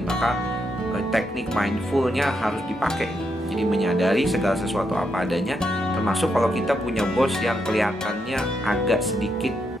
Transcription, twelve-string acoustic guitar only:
0.07 0.77 B3 medium
0.78 1.10 A3 medium
1.14 1.23 B3 medium
1.47 2.90 C#4 medium
2.84 3.53 B3 medium
3.53 4.26 A3 medium
4.24 4.95 G3 medium
4.92 5.62 B3 medium
5.60 6.30 C#4 medium
6.27 6.60 A3 medium
6.59 6.96 B3 medium
6.97 7.65 C#4 loud
7.66 8.26 C#4 medium
8.27 8.35 C#4 medium
8.36 9.05 B3 medium
9.05 9.39 A3 medium
9.42 9.78 B3 medium

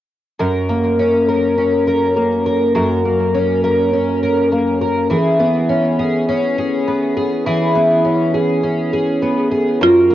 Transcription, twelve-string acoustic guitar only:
0.39 2.73 F#2 medium
0.39 1.27 A#4 medium
0.69 2.15 A#3 medium
0.99 1.57 C#4 soft
1.28 1.86 A#4 medium
1.58 3.34 C#4 soft
1.87 2.45 A#4 medium
2.16 3.04 A#3 soft
2.46 2.74 A#4 medium
2.75 5.10 F#2 medium
2.75 3.62 A#4 medium
3.05 4.51 A#3 soft
3.34 3.92 C#4 medium
3.64 4.22 A#4 medium
3.93 5.42 C#4 medium
4.23 4.80 A#4 medium
4.52 5.16 A#3 soft
4.81 5.10 A#4 medium
5.10 7.45 E3 medium
5.10 5.98 G#4 medium
5.39 6.86 B3 medium
5.69 6.28 C#4 medium
5.99 6.57 G#4 medium
6.29 8.04 C#4 medium
6.58 7.15 G#4 medium
6.88 7.74 B3 soft
7.17 7.45 G#4 medium
7.46 9.81 E3 medium
7.46 8.33 G#4 medium
7.75 9.21 B3 medium
8.05 8.63 C#4 medium
8.34 8.92 G#4 medium
8.63 10.14 C#4 medium
8.93 9.50 G#4 medium
9.22 9.87 B3 soft
9.51 9.81 G#4 medium
9.81 10.14 F#2 medium
9.81 10.14 A#4 medium
10.10 10.14 A#3 medium

